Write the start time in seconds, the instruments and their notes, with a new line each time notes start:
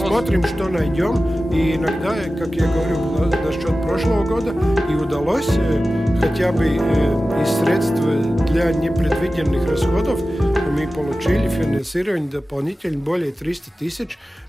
Already playing: tine electric piano D2 F3 A3 C4 E4, felt piano C5
0.06 closed hi-hat
0.28 kick, closed hi-hat
0.42 cross-stick, closed hi-hat
0.64 closed hi-hat
0.77 tine electric piano D2 F3 A3 C4, kick, closed hi-hat
0.81 tine electric piano E4
0.99 tine electric piano D2 F3 A3 C4, closed hi-hat
1.04 tine electric piano F4
1.14 kick, closed hi-hat
1.37 closed hi-hat
1.49 tine electric piano D2 F3 A3 C4, kick, closed hi-hat
1.54 tine electric piano D4
1.74 closed hi-hat
1.87 cross-stick, closed hi-hat
2.10 closed hi-hat
2.23 closed hi-hat
2.45 closed hi-hat
2.58 tine electric piano D2 E3 A3 C4, kick, closed hi-hat, crash
2.63 tine electric piano F3 E4
2.82 closed hi-hat
2.95 closed hi-hat
3.17 kick, closed hi-hat
3.32 felt piano C5, cross-stick, closed hi-hat
3.54 closed hi-hat
3.66 tine electric piano D2 F3 A3 C4, kick, closed hi-hat
3.70 tine electric piano E4
3.89 felt piano A#4, closed hi-hat
4.03 felt piano A4, kick, closed hi-hat
4.26 closed hi-hat
4.41 closed hi-hat
4.57 felt piano F#4
4.62 felt piano G4, kick, closed hi-hat
4.76 felt piano F4, cross-stick, closed hi-hat
4.99 closed hi-hat
5.13 closed hi-hat
5.34 felt piano A4, closed hi-hat
5.47 tine electric piano A2 F3 G3 A#3 C#4, felt piano C#5, kick, closed hi-hat
5.51 tine electric piano E4
5.72 closed hi-hat
5.85 closed hi-hat
6.07 kick, closed hi-hat
6.21 cross-stick, closed hi-hat
6.44 closed hi-hat
6.53 tine electric piano A2 F3 G3 A#3 C#4, closed hi-hat
6.58 tine electric piano G4, kick
6.76 tine electric piano A2 F3 G3 A#3 C#4, closed hi-hat
6.81 tine electric piano E4
6.93 kick, closed hi-hat
7.16 closed hi-hat
7.27 tine electric piano A2 F3 G3 A#3 C#4 D5, closed hi-hat
7.32 tine electric piano E4
7.52 tine electric piano C#5, closed hi-hat
7.65 tine electric piano F5, cross-stick, closed hi-hat
7.88 tine electric piano A5, closed hi-hat
8.02 closed hi-hat
8.23 closed hi-hat
8.36 tine electric piano D2 E3 A3 C4, kick, closed hi-hat
8.40 tine electric piano F3 E4
8.61 closed hi-hat
8.73 closed hi-hat
8.96 kick, closed hi-hat
9.10 felt piano C5, cross-stick, closed hi-hat
9.32 closed hi-hat
9.45 tine electric piano D2 F3 A3 C4, kick, closed hi-hat
9.49 tine electric piano F4
9.56 tine electric piano G4
9.67 felt piano A#4, closed hi-hat
9.82 felt piano A4, kick, closed hi-hat
10.05 closed hi-hat
10.19 closed hi-hat
10.40 felt piano G4, kick, closed hi-hat
10.54 felt piano F4, cross-stick, closed hi-hat
10.78 closed hi-hat
10.92 closed hi-hat
11.11 felt piano A4, closed hi-hat
11.25 tine electric piano A2 F3 G3 A#3 C#4, felt piano C#5, kick, closed hi-hat
11.29 tine electric piano E4
11.51 closed hi-hat
11.63 closed hi-hat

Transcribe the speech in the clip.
посмотрим, что найдем. И иногда, как я говорю, насчет прошлого года, и удалось хотя бы из средств для непредвиденных расходов мы получили финансирование дополнительно более 300 тысяч,